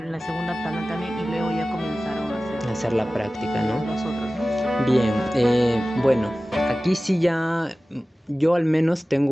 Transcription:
0.00 0.15 D3 medium
0.19 3.31 D2 loud
0.19 1.80 A3 loud
0.19 0.75 F#4 medium
0.19 0.75 A5 loud
0.73 1.01 G4 medium
0.73 1.25 G5 loud
0.99 1.26 A4 loud
1.25 1.53 A#4 medium
1.25 1.77 F#5 loud
1.51 1.80 F#4 loud
1.78 2.30 G3 medium
1.78 2.30 G4 medium
1.78 2.31 E5 loud
2.30 2.59 G3 loud
2.30 3.33 A4 medium
2.30 3.08 C#5 loud
2.57 3.35 B3 medium
3.34 6.27 D2 loud
3.34 3.59 A3 loud
3.34 3.85 A4 loud
3.34 3.82 F#5 loud
3.60 4.36 A3 medium
3.86 4.38 F#4 medium
3.86 4.37 E5 loud
4.38 4.46 B3 loud
4.38 4.90 F#4 medium
4.38 4.89 D5 loud
4.63 4.91 B3 loud
4.90 5.16 A3 loud
4.90 5.98 F#4 loud
4.90 5.42 C#5 loud
5.17 5.25 G3 loud
5.43 5.51 B3 loud
5.43 6.23 A4 loud
5.71 5.99 A3 loud
5.96 6.31 G3 medium
5.96 6.31 E4 medium
6.52 6.82 D2 loud
6.52 6.82 D4 loud
6.52 6.82 F#4 loud
6.52 6.82 D5 loud

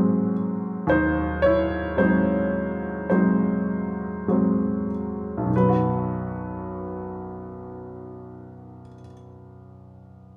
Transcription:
0.00 0.84 G#2 medium
0.00 1.97 F#3 soft
0.00 1.98 G#3 soft
0.00 1.98 C4 soft
0.00 0.33 G#4 medium
0.87 5.49 D#2 soft
0.87 1.39 C5 medium
0.92 1.40 D#4 medium
1.42 1.95 E4 medium
1.42 1.99 C#5 medium
1.97 3.07 F#3 soft
1.97 3.07 G#3 soft
1.97 3.07 C4 soft
1.97 3.07 C5 medium
2.02 3.09 D#4 soft
3.10 4.25 F#3 soft
3.10 4.26 G#3 soft
3.10 4.26 C4 soft
3.10 4.86 C5 medium
3.15 4.88 D#4 soft
4.28 5.49 F#3 soft
4.28 5.49 G#3 soft
4.28 5.50 C4 soft
5.37 8.82 B1 soft
5.44 8.88 F#2 soft
5.50 8.94 D#3 soft
5.56 9.00 F#3 soft
5.56 9.00 B4 medium
5.62 9.06 B3 soft
5.69 9.13 F#4 soft

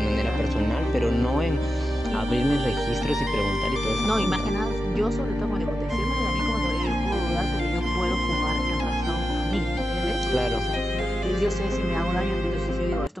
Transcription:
0.00 2.02 C2 medium
0.00 2.04 D#3 medium
0.00 0.11 C4 medium
0.00 3.59 C4 medium
0.00 0.35 D4 medium
0.00 0.60 D#4 medium
0.00 0.83 G4 medium
0.00 0.83 C5 medium
0.00 7.47 D5 medium
0.00 7.04 G5 medium
0.11 0.34 C4 medium
0.35 0.58 D4 medium
0.60 0.82 D#4 medium
0.83 1.06 G4 loud
1.08 1.31 C4 medium
1.32 1.46 G4 medium
1.56 1.79 D#4 medium
1.80 2.03 G4 medium
2.04 5.89 G1 medium
2.04 9.79 D3 medium
2.04 2.27 A#3 medium
2.04 3.04 G5 medium
2.13 10.87 A#3 medium
2.28 2.52 D4 medium
2.52 2.76 G4 medium
2.77 3.00 A#4 loud
3.01 3.24 A#3 medium
3.01 3.28 A#5 loud
3.25 3.39 A#4 medium
3.25 3.77 C6 loud
3.49 3.73 G4 medium
3.74 3.97 A#4 medium
3.74 4.71 D6 loud
3.98 4.21 A#3 medium
4.23 4.45 D4 medium
4.46 4.69 G4 medium
4.70 4.93 A#4 medium
4.95 5.18 A#3 medium
5.19 5.33 D4 medium
5.44 5.66 A#3 medium
5.68 5.90 D5 medium
5.90 9.76 A#1 medium
5.90 6.15 A#3 medium
5.90 6.88 C6 loud
6.04 13.07 C5 medium
6.16 6.39 C4 medium
6.26 11.24 F4 medium
6.39 6.63 D4 medium
6.63 6.87 C4 medium
6.87 7.11 A#3 medium
6.87 7.13 G#5 loud
7.12 7.26 F4 medium
7.12 7.61 G5 loud
7.36 7.59 D4 medium
7.59 7.83 F4 medium
7.59 7.83 F5 medium
7.83 8.08 A#3 medium
7.83 8.82 C6 loud
8.09 8.32 C4 medium
8.33 8.56 D4 medium
8.58 8.81 C4 medium
8.80 9.05 A#3 medium
8.80 9.04 G#5 loud
9.04 9.20 F4 medium
9.04 9.54 G5 medium
9.30 9.53 D4 medium
9.53 9.77 F4 medium
9.53 9.78 F5 medium
9.77 13.07 G#1 medium
9.77 13.07 F3 medium
9.77 10.01 C4 medium
9.77 10.75 G5 loud
9.88 13.07 G#3 medium
10.02 10.26 F4 medium
10.27 10.50 G4 medium
10.34 13.07 G4 medium
10.51 10.74 F4 medium
10.74 10.99 C4 medium
10.74 11.00 D#5 medium
10.98 11.14 G#4 medium
10.98 11.24 F5 medium
11.22 11.47 G4 medium
11.22 11.47 D5 medium
11.46 11.71 G#4 medium
11.46 13.07 C5 medium
11.71 11.95 C4 medium
11.96 12.19 F4 medium
12.20 12.43 G4 medium
12.44 12.67 F4 medium
12.68 12.92 C4 medium
12.68 swell soft
12.92 13.07 F5 medium

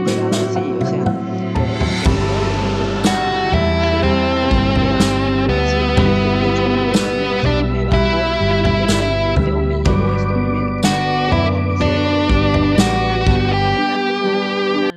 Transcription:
0.00 0.06 A2 medium
0.00 2.02 A2 medium
0.00 0.32 F#3 soft
0.00 2.02 F#3 soft
0.00 2.02 C4 soft
0.00 1.02 F#4 medium
0.00 2.07 B4 medium
0.06 0.54 A2 soft
0.06 2.03 E4 medium
0.06 0.30 C5 medium
0.06 snare soft
0.06 reverse cymbal medium
0.31 0.79 F#3 soft
0.31 0.55 E5 soft
0.31 snare soft
0.56 1.04 A2 soft
0.56 0.79 F#5 medium
0.80 1.29 F#3 soft
0.80 1.04 E5 soft
0.80 high tom medium
1.05 1.54 A2 soft
1.05 1.53 F#5 medium
1.05 mid tom medium
1.30 1.77 F#3 soft
1.55 2.04 A2 soft
1.55 2.02 A5 medium
1.55 floor tom medium
1.79 2.04 F#3 soft
1.79 floor tom medium
2.05 3.49 G1 medium
2.05 2.53 G3 medium
2.05 2.55 G3 medium
2.05 9.81 G3 medium
2.05 2.55 C4 medium
2.05 2.54 E4 medium
2.05 2.53 A4 medium
2.05 9.81 E5 medium
2.05 5.93 A5 medium
2.05 kick loud
2.05 floor tom loud
2.05 crash medium
2.05 downlifter medium
2.54 3.02 G3 soft
2.54 3.03 C4 soft
2.54 3.04 E4 soft
2.54 3.04 A4 medium
3.03 4.00 G3 medium
3.03 3.51 G3 medium
3.03 4.02 C4 soft
3.03 4.04 E4 medium
3.03 3.51 F#4 medium
3.03 4.03 A4 medium
3.03 snare loud
3.03 tambourine medium
3.07 3.54 F#5 medium
3.52 4.46 E2 medium
3.52 3.99 G3 soft
3.52 3.99 E4 medium
3.52 3.99 E5 medium
3.52 floor tom medium
4.01 5.97 G3 medium
4.01 4.49 G3 medium
4.01 5.45 C4 medium
4.01 5.98 E4 medium
4.01 5.45 C5 medium
4.01 floor tom soft
4.06 5.99 A4 medium
4.50 4.96 G1 medium
4.50 4.97 G3 medium
4.50 kick medium
4.75 floor tom medium
4.99 5.49 G1 medium
4.99 5.46 G3 medium
4.99 snare loud
4.99 tambourine medium
5.47 5.93 D2 medium
5.47 5.95 G3 soft
5.47 6.91 B3 medium
5.47 6.95 B4 medium
5.96 7.39 G1 loud
5.96 6.44 G3 medium
5.96 6.46 G3 medium
5.96 6.46 B3 medium
5.96 6.43 E4 medium
5.96 6.45 F#4 medium
5.96 9.82 B5 medium
5.96 floor tom loud
6.45 6.94 G3 medium
6.45 7.92 B3 soft
6.45 7.91 E4 soft
6.45 7.94 F#4 soft
6.94 7.43 G3 medium
6.94 7.41 B3 medium
6.94 7.45 B4 medium
6.94 snare loud
6.94 tambourine medium
7.43 8.36 B1 medium
7.43 7.90 G3 medium
7.43 7.59 D4 medium
7.43 7.59 D5 medium
7.43 floor tom medium
7.91 9.83 G3 medium
7.91 8.39 G3 medium
7.91 9.85 B3 medium
7.91 9.34 E4 medium
7.91 9.85 F#4 medium
7.91 9.34 E5 medium
7.91 kick medium
7.91 floor tom medium
7.96 9.86 E4 medium
8.40 8.85 G1 medium
8.40 8.88 G3 medium
8.65 floor tom medium
8.88 9.33 G1 loud
8.88 9.37 G3 medium
8.88 snare loud
8.88 tambourine medium
9.36 9.82 D2 medium
9.36 9.85 G3 medium
9.36 floor tom medium
9.85 11.27 G1 loud
9.85 13.23 F#3 medium
9.85 10.88 G3 medium
9.85 10.82 B3 medium
9.85 10.84 D4 medium
9.85 10.84 F#4 loud
9.85 14.90 B4 medium
9.85 13.23 D5 medium
9.85 14.90 D6 medium
9.85 kick loud
9.85 floor tom loud
10.36 12.26 B3 medium
10.83 12.75 D3 medium
10.83 11.80 B3 medium
10.83 11.80 D4 medium
10.83 11.81 F#4 medium
10.83 11.29 F#4 medium
10.83 11.32 F#5 loud
10.83 snare loud
10.83 tambourine medium
11.32 12.25 F#2 medium
11.32 11.45 E4 medium
11.32 11.46 E5 medium
11.32 floor tom medium
11.80 13.27 B3 medium
11.80 13.26 D4 medium
11.80 12.74 D4 medium
11.80 13.31 F#4 medium
11.80 12.81 D5 medium
11.80 floor tom medium
12.29 12.74 G1 medium
12.29 12.77 G3 medium
12.29 kick medium
12.54 floor tom medium
12.78 13.23 A1 medium
12.78 13.25 G3 medium
12.78 13.48 F#4 medium
12.78 13.53 F#5 medium
12.78 snare loud
12.78 tambourine medium
13.26 13.72 G1 loud
13.26 14.22 G3 medium
13.26 14.90 G3 medium
13.26 14.25 B3 medium
13.26 14.25 D4 medium
13.26 14.90 G5 medium
13.26 kick loud
13.52 14.90 G4 medium
13.52 14.90 G5 loud
13.76 14.72 D4 medium
14.24 14.90 G3 medium
14.24 14.90 B3 soft
14.24 14.90 D4 soft
14.74 14.90 D4 medium

